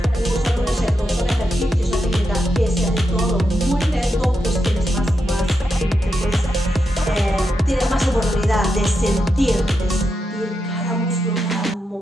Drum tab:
HH |x--o--o--x--x--x--o--x--x--x--o--x--x--x--o--x--|x--x--o--x--x--x--o--x--x--x--o--x--x--x--o--x--|x--o--o--x--x--x--o--x--x--x--o--x--x--x--o--x--|x--x--o--x--x--x--o--x--x--x--o--x--x--x--o--x--|
CP |------------x-----------------------x-----------|------------x-----------------------x-----------|------------x-----------------------x-----------|------------x-----------------------x-----------|
SD |------------------------------------------------|------------------------------------------------|------------------------------------------------|------------------------------------------------|
BD |o-----------o-----------o-----------o-----------|o-----------o-----------o-----------o-----------|o-----------o-----------o-----------o-----------|o-----------o-----------o-----------o-----------|

HH |x--o--o--x--x--x--o--x--x--x--o--x--x--x--o--x--|x--x--o--x--x--x--o--x--x--x--o--x--x--x--o--x--|------------------------------------------------|
CP |------------x-----------------------x-----------|------------x-----------------------x-----------|------------------------------------------------|
SD |------------------------------------------------|------------------------------------------------|------------------------------------o---o---o---|
BD |o-----------o-----------o-----------o-----------|o-----------o-----------o-----------o-----------|------------------------------------------------|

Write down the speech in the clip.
un, son ejercicios, una técnica que se hace todo muy lento, pues tienes más, más mm, te puedes... Eh, tienes más oportunidad de sentir, de sentir cada músculo, cada,